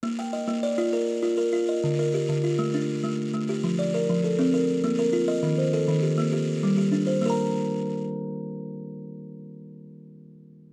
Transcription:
X:1
M:12/8
L:1/8
Q:3/8=134
K:Bb
V:1 name="Kalimba"
z g e2 d2 B3 B2 e- | e B G2 F2 D3 z2 G- | G d B2 A2 B3 B2 e- | e c A2 G2 G3 G2 c- |
c z8 z3 | z12 |]
V:2 name="Kalimba"
B,2 z B,2 F2 z F2 F2 | D,2 z D,2 A,2 z A,2 A,2 | F,2 z F,2 C z2 B,2 F2 | E,2 z E,2 B, z2 G,2 D2 |
[B,Bb]12- | [B,Bb]12 |]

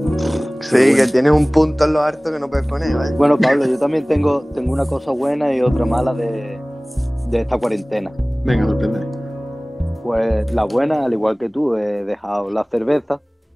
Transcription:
X:1
M:4/4
L:1/16
Q:"Swing 16ths" 1/4=85
K:C#dor
V:1 name="Felt piano"
[D,A,^EFc]16 | [D,A,^EFc]16 | [C,B,DEc]16 | [C,B,DEBc]16 |]
V:2 name="Fingered electric bass" clef=bass
D,,2 z4 z C,,4 z3 C,,2 | D,,2 z4 z F,, z2 D,,2 z4 | C,,2 z4 z B,,,4 z3 B,,,2 | C,,2 z4 z E,, z2 C,,2 z4 |]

